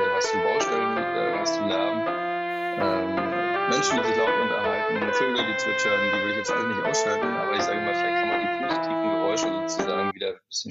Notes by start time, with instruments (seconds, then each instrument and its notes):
Already playing: lute B3, kamancheh B4
0.17 lute B3
0.24 lute A3, kamancheh A4
0.60 lute G3, kamancheh G4, tombak tek, frame drum
0.67 lute F3
0.73 lute G3
0.96 upright bass C3, lute F3, kamancheh F4, tombak dum, frame drum
1.27 lute D3
1.33 lute E3, kamancheh E4, tombak ka
1.71 kamancheh E4, tombak tek, frame drum
2.06 lute F3, kamancheh F4, tombak tek, frame drum
2.80 upright bass C2, lute E3, kamancheh E4, tombak tek, frame drum
3.17 upright bass C2, lute F3, kamancheh F4, frame drum, tombak dum
3.25 kamancheh E4
3.32 lute F3, kamancheh F4
3.54 lute G3, kamancheh G4, tombak ka
3.90 lute A3, kamancheh A4, tombak tek, frame drum
3.97 kamancheh B4
4.04 lute A3, kamancheh A4
4.26 lute B3, kamancheh B4, tombak tek, frame drum
4.64 lute A3, kamancheh A4
4.96 kamancheh C5
5.01 lute B3, kamancheh B4, tombak tek, frame drum
5.08 lute C4
5.15 lute B3
5.37 upright bass C3, lute C4, kamancheh C5, frame drum, tombak dum
5.76 tombak ka
6.13 tombak tek
6.48 lute B3, kamancheh B4, tombak tek, frame drum
6.84 lute A3, kamancheh A4
7.21 upright bass C2, lute G3, kamancheh G4, tombak tek, frame drum
7.58 upright bass C2, lute F3, kamancheh F4, frame drum, tombak dum
7.97 tombak ka
8.32 tombak tek, frame drum
8.63 lute F3
8.69 lute E3, kamancheh E4, tombak tek, frame drum
9.43 tombak tek, frame drum
9.79 upright bass G2, lute G3, kamancheh G4, frame drum, tombak dum